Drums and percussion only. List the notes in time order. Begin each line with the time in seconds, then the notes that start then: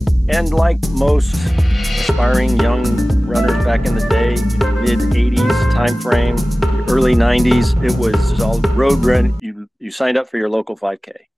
0.07 kick, cabasa
0.33 high conga, cabasa
0.46 cabasa
0.57 kick, high conga, cabasa
0.83 high conga, low conga, cabasa
0.97 cabasa
1.08 kick, high conga, cabasa
1.34 low conga, cabasa
1.46 kick, cabasa
1.58 kick, cabasa
1.71 high conga
1.84 cabasa
1.98 cabasa
2.09 kick, cross-stick, mid tom, cabasa
2.34 high conga, cabasa
2.48 cabasa
2.59 kick, cross-stick, cabasa
2.84 high conga, cabasa
2.99 cabasa
3.10 kick, high conga, cabasa
3.34 high conga, cabasa
3.48 cross-stick, cabasa
3.60 kick, cabasa
3.74 mid tom
3.85 mid tom, high conga, cabasa
3.99 cabasa
4.11 kick, cross-stick, mid tom, cabasa
4.36 high conga, cabasa
4.50 cabasa
4.61 kick, cross-stick, cabasa
4.87 high conga, cabasa
5.00 cabasa
5.11 kick, high conga, cabasa
5.37 mid tom, cabasa
5.50 kick, cross-stick, cabasa
5.62 kick, cabasa
5.75 high conga
5.87 cabasa
6.01 cabasa
6.12 kick, cross-stick, mid tom, cabasa
6.38 high conga, cabasa
6.51 cabasa
6.62 kick, cross-stick, cabasa
6.88 high conga, cabasa
7.02 cabasa
7.13 kick, high conga, cabasa
7.38 high conga, cabasa
7.51 cross-stick, cabasa
7.63 kick, cabasa
7.76 mid tom
7.88 mid tom, high conga, cabasa
8.02 cabasa
8.14 kick, cross-stick, mid tom, cabasa
8.38 high conga, cabasa
8.53 cabasa
8.64 kick, cross-stick, cabasa
8.90 high conga, cabasa
9.03 cabasa
9.15 kick, high conga, cabasa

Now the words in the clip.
And like most aspiring young runners back in the day, you know, mid 80s time frame, early 90s, it was all road run. You you signed up for your local 5K.